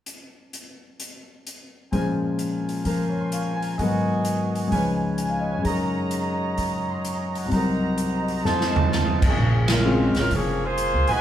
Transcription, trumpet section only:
1.92 F4 A#4 G#5
2.86 C5 F5 A#5
3.09 A#5
3.20 C6
3.31 C#6
3.44 F5
3.55 G#5
3.66 A#5
3.78 F#4 D#5 G#5
4.72 F4 B4 C#5 G#5
5.65 F#4 C#5 D#5 A#5
6.89 C6
7.05 C#6
7.21 D#6
7.37 F#5
7.52 F#4 C5 D#5 A#5
8.45 F4 C5 D#5 A5
8.92 C6
9.03 D#6
9.15 F5
9.27 A5
11.09 F#4 B4 D#5 G#5

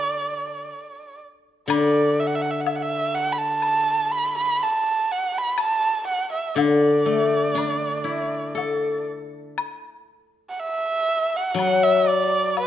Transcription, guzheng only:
Already playing: D3
1.68 D3
6.56 D3
7.06 A3
7.55 D4
8.04 E4
8.55 A4
11.54 F#3

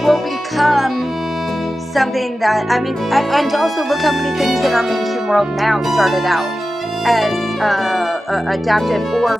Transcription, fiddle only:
0.00 E4
0.28 F#4
0.51 D#4
0.89 F#4
1.01 E4
2.99 B4
3.20 C#5
3.41 E5
3.51 G#5
3.87 A5
4.36 F#5
4.61 E5
4.85 E5
5.84 B5
6.07 A5
6.35 A5
6.58 E5
6.83 F5
7.21 D5
7.56 C#5
7.78 D5
8.04 D5
8.76 B4
9.03 C#5
9.26 E5

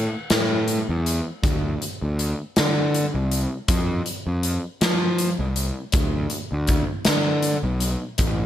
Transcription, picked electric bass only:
0.32 A2
0.89 E2
1.43 D2
2.02 D2
2.59 D3
3.15 C2
3.69 F2
4.27 F2
4.82 F3
5.39 C2
5.94 D2
6.52 D2
7.08 D3
7.63 B1
8.19 A1

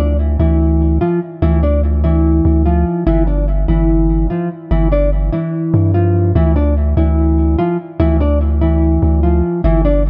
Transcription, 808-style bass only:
Already playing: D2
0.40 D2
1.42 D2
2.45 D2
3.07 G1
3.68 G1
4.71 G1
5.74 G2
6.35 D2
6.97 D2
8.00 D2
9.03 D2
9.64 G1

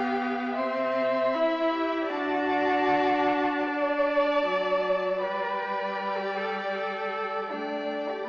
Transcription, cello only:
Already playing: G4
1.71 G4
2.09 F#4
3.67 D5
5.20 B4
6.18 G4
6.36 A4
6.56 G4
6.74 A4
7.50 D4
8.09 G4

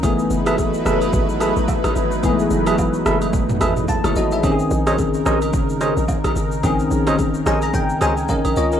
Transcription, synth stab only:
0.46 G#4 A4 B4 E5
0.85 G#4 A4 B4 E5
1.40 G#4 A4 B4 E5
2.66 G#4 A4 B4 E5
3.05 G#4 A4 B4 E5
3.61 G#4 A4 B4 E5
4.86 G#4 C5 C#5 D#5
5.25 G#4 C5 C#5 D#5
5.81 G#4 C5 C#5 D#5
7.07 G#4 C5 C#5 D#5
7.46 G#4 C5 C#5 D#5
8.01 G#4 C5 C#5 D#5

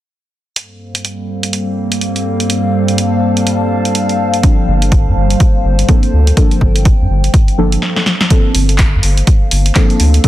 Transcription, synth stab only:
4.43 F3 A#3 C4 D4 A4
5.89 F3 A#3 C4 D4 A4
6.37 F3 A#3 C4 D4 A4
7.58 F3 A#3 C4 D4 A4
8.30 F3 A#3 C4 D4 A4
9.76 F3 A#3 C4 D4 A4
10.24 F3 A#3 C4

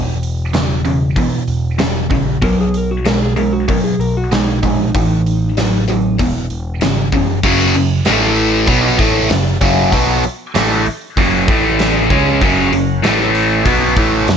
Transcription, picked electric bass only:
Already playing: E1
1.48 E1
1.80 E1
2.11 A#1
2.42 B1
3.99 B1
4.32 B1
4.63 A#1
4.95 A1
6.20 E1
6.51 E1
6.82 G#1
7.12 F#1
7.43 F#1
7.75 F#1
8.07 A1
8.67 B1
8.99 A1
9.31 F#1
9.61 F#1
9.92 B1
10.24 muted picked electric bass stroke
10.56 A1
10.88 muted picked electric bass stroke
11.17 F#1
11.48 A1
12.10 C#2
12.41 F#1
12.72 F#1
13.04 A1
13.66 B1
13.97 A1
14.29 F#1

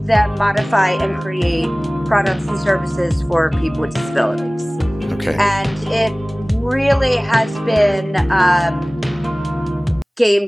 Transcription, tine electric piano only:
Already playing: D#3 G#3 C4 G4
0.57 D#3 G#3 C4 G4
1.41 D#3 A#3 C#4 F4
3.95 D#3 A#3 C#4 F4
4.79 D#3 G#3 C4 G4
7.33 D#3 G#3 C4 G4
8.16 D#3 A#3 C#4 F4

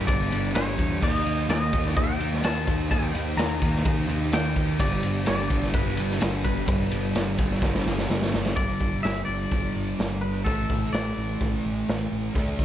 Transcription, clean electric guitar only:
0.07 D5
0.55 C#5
1.03 D#5
1.50 D#5
1.86 D5
1.97 G5
2.45 A5
2.91 G5
3.37 A#5
4.34 G5
4.80 D5
5.27 D5
5.74 B4
6.44 B4
8.56 D5
9.03 E5
9.25 D5
10.21 B4
10.44 A4
10.93 D5

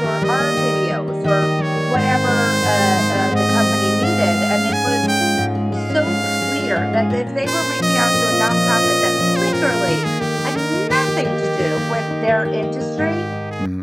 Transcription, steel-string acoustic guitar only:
Already playing: D#3 A#3 D#4
0.04 G4
0.21 G3
0.39 A#3
0.57 D#3
0.74 A#3
0.90 G3
1.08 D#4
1.24 D#3
1.42 G4
1.59 G3
1.76 A#3
1.94 G#2
2.11 C4
2.28 G#3
2.45 D#4
2.63 G#2
2.80 G#4
2.97 G#3
3.15 C4
3.31 G#2
3.49 C4
3.67 G#3
3.84 D#4
4.02 G#2
4.18 G#4
4.35 G#2
4.53 C#4
4.69 G#2
4.87 C#4
5.03 G#3
5.20 F4
5.37 G#2
5.55 G#4
5.72 G#3
5.90 C#4
6.07 G#2
6.24 C#4
6.41 G#3
6.59 F4
6.76 G#2
6.93 G#4
7.10 A#2
7.27 C#4
7.44 A#2
7.62 C#4
7.79 F3
7.96 C4
8.14 A#2
8.32 F4
8.49 F3
8.66 C#4
8.84 A#2
9.01 C#4
9.19 F3
9.36 C4
9.53 A#2
9.71 F4
9.87 D#3
10.06 A#3
10.21 D#3
10.38 A#3
10.55 A#3
10.73 D#4
10.90 D#3
11.08 G4
11.25 A#3
11.43 A#3
11.59 D#3
11.77 A#3
11.93 A#3
12.11 D#4
12.28 D#3
12.45 G4
12.63 A#3
12.81 A#3
12.97 G#2
13.32 D#4

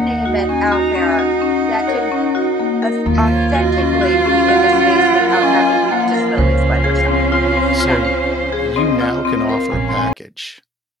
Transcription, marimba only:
Already playing: A#3
0.26 F#4
0.49 C#4
0.72 F#4
0.95 C#4
1.19 F#4
1.42 C#4
1.89 A#4
2.12 C#4
2.35 F#4
2.60 A#3
2.82 A#4
3.06 A#3
3.55 F#4
3.78 C#4
4.01 F#4
4.26 C#4
4.48 F#4
4.73 C#4
5.19 A#4
5.43 C#4
5.67 F4
5.92 A#3
6.14 A#4
6.38 C5
6.84 G#4
7.08 C4
7.32 F4
7.57 C4
7.80 F4
8.05 C5
8.52 G#4
8.76 C4
9.00 F4
9.25 C4
9.49 A#4
9.97 C4

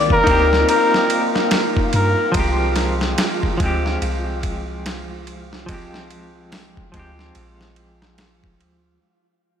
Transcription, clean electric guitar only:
Already playing: D#3 A#3 C4 G4
0.24 A#3 D#4
0.28 C4 G4
2.32 F3 G#3
2.37 C4 G4
3.57 F3 G#3
3.63 C4 G4
5.66 F3 G#3
5.71 C4 G4
6.92 F3 G#3
6.97 C4 G4

